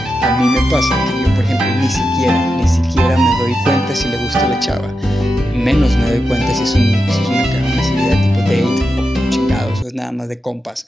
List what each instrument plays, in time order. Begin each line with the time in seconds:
Already playing: upright bass D2, steel-string acoustic guitar A2
0.05 fiddle A5
0.22 steel-string acoustic guitar B2, mandolin B3 G4 D5 G5, fiddle B5
0.39 fiddle D6
0.56 upright bass C2, steel-string acoustic guitar C3, fiddle C6
0.74 fiddle D6
0.91 steel-string acoustic guitar E3 G3 C4 E4, mandolin C4 E4 C5 G5, fiddle B5
1.07 steel-string acoustic guitar C4 E4, fiddle G5
1.25 upright bass G2, steel-string acoustic guitar A2, fiddle E5
1.43 fiddle F5
1.59 steel-string acoustic guitar G2, mandolin C4 E4 C5 G5, fiddle G5
1.78 fiddle G#5
1.94 upright bass F2, steel-string acoustic guitar F2, fiddle A5
2.27 steel-string acoustic guitar F3 A3 C4 F4, mandolin C4 F4 C5 A5
2.45 steel-string acoustic guitar C4 F4
2.62 steel-string acoustic guitar E2, upright bass E2
2.96 steel-string acoustic guitar F2, upright bass F2, mandolin C4 F4 C5 A5
3.15 fiddle A#5
3.31 steel-string acoustic guitar G2, upright bass G2, fiddle B5
3.50 fiddle A5
3.65 steel-string acoustic guitar D3 G3 B3 G4, mandolin B3 G4 D5 G5, fiddle G5
3.83 steel-string acoustic guitar B3 G4, fiddle G5
4.00 upright bass D2, steel-string acoustic guitar D3
4.34 steel-string acoustic guitar D3 G3 B3 G4, mandolin B3 G4 D5 G5
4.51 steel-string acoustic guitar B3 G4
4.69 upright bass G1, steel-string acoustic guitar G2
5.02 upright bass G1, steel-string acoustic guitar D3 G3 B3 G4
5.20 steel-string acoustic guitar B3 G4, fiddle F#4
5.37 upright bass A1, steel-string acoustic guitar D3, fiddle G4
5.54 fiddle B4
5.71 upright bass B1, steel-string acoustic guitar D3 G3 B3 G4, fiddle D5
5.89 fiddle G5
6.06 upright bass C2, steel-string acoustic guitar C3, fiddle E5
6.24 fiddle G5
6.39 steel-string acoustic guitar E3 G3 C4 E4, fiddle A5
6.57 steel-string acoustic guitar C4 E4, fiddle F#5
6.74 steel-string acoustic guitar G2, upright bass G2, fiddle G5
6.93 fiddle E5
7.07 steel-string acoustic guitar E3 G3 C4 E4, fiddle D5
7.25 steel-string acoustic guitar C4 E4, fiddle F5
7.43 upright bass C2, steel-string acoustic guitar C3, fiddle E5
7.62 fiddle G5
7.76 steel-string acoustic guitar E3 G3 C4 E4, fiddle B5
7.96 fiddle A5
8.12 steel-string acoustic guitar G2, upright bass G2, fiddle G5
8.30 fiddle F5
8.46 steel-string acoustic guitar E3 G3 C4 E4, fiddle E5
8.63 steel-string acoustic guitar C4 E4, fiddle D5
8.80 upright bass C2, steel-string acoustic guitar C3, fiddle E5
8.98 fiddle D5
9.15 steel-string acoustic guitar E3 G3 C4 E4, fiddle C5
9.32 steel-string acoustic guitar C4 E4, fiddle B4
9.49 upright bass G2, steel-string acoustic guitar A2, fiddle C5
9.67 fiddle E4